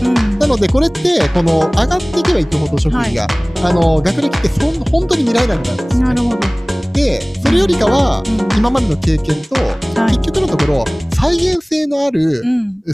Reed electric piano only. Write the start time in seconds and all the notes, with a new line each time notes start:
0.05 F#3 C#4 F4 A#4
0.43 F#3 C#4 F4 A#4
0.82 F#3 C#4 F4 A#4
1.20 F#3 C#4 F4 C#5
1.47 F#3 D#4 E4 G#4
1.61 F#3 D#4 E4 G#4
1.73 D#4
2.13 F#3 D#4 E4 G#4
2.51 F#3 D#4 E4 G#4
2.91 F#3 D#4 E4 G#4
3.29 F#3 D#4 E4 B4
3.55 F#3 D#4 E4 G#4
3.70 F#3 D#4 E4 G#4
3.82 F3 C#4 D#4 A#4
4.22 F3 C#4 D#4 A#4
4.60 F3 C#4 D#4 A#4
5.01 F3 C#4 D#4 A#4
5.27 F3 C#4 D#4 A#4
5.52 F3 C#4 D#4 B4
5.78 F3 C#4 D#4 A#4
5.90 F#3 C#4 F4 A#4
6.30 F#3 C#4 F4 A#4
6.68 F#3 C#4 F4 A#4
7.08 F#3 C#4 F4 A#4
7.47 F#3 C#4 F4 C#5
7.72 F#3 C#4 F4 A#4
7.86 F#3 C#4 F4 A#4
7.99 A#4
8.39 F#3 C#4 F4 A#4
8.77 F#3 C#4 F4 A#4
9.17 F#3 C#4 F4 A#4
9.56 F#3 C#4 F4 C#5
9.82 F#3 D#4 E4 G#4
9.96 F#3 D#4 E4 G#4
10.08 F#3 D#4 E4 G#4
10.48 F#3 D#4 E4 G#4
10.87 F#3 D#4 E4 G#4
11.27 F#3 D#4 E4 G#4